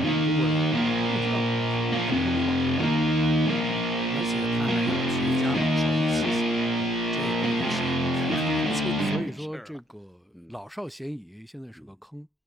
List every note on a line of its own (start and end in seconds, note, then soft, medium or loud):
0.04 0.72 D#3 medium
0.04 0.73 A#3 medium
0.04 0.74 D#4 medium
0.72 1.92 A#2 loud
0.72 1.93 F3 loud
0.72 1.91 A#3 loud
1.92 2.11 A#2 medium
1.92 2.10 F3 medium
1.92 2.09 A#3 loud
2.10 2.78 F2 loud
2.10 2.78 C3 loud
2.10 2.80 F3 loud
2.79 3.47 D#3 medium
2.79 3.48 A#3 loud
2.79 3.49 D#4 loud
3.48 4.68 A#2 loud
3.48 4.68 F3 loud
3.48 4.67 A#3 loud
4.68 4.87 A#2 medium
4.68 4.86 F3 medium
4.68 4.85 A#3 medium
4.86 5.54 F2 loud
4.86 5.54 C3 loud
4.86 5.56 F3 loud
5.54 6.22 D#3 medium
5.54 6.23 A#3 loud
5.54 6.24 D#4 loud
6.23 7.43 A#2 loud
6.23 7.44 F3 loud
6.23 7.43 A#3 loud
7.44 7.62 A#2 medium
7.44 7.61 F3 medium
7.44 7.60 A#3 medium
7.60 8.28 F2 loud
7.60 8.29 C3 loud
7.60 8.30 F3 loud
8.30 8.63 D#3 medium
8.30 8.64 A#3 medium
8.30 8.65 D#4 medium
8.64 8.97 D3 loud
8.64 8.98 A3 loud
8.64 8.99 D4 loud
8.98 9.12 G2 loud
8.98 9.13 D3 loud
8.98 9.13 G3 loud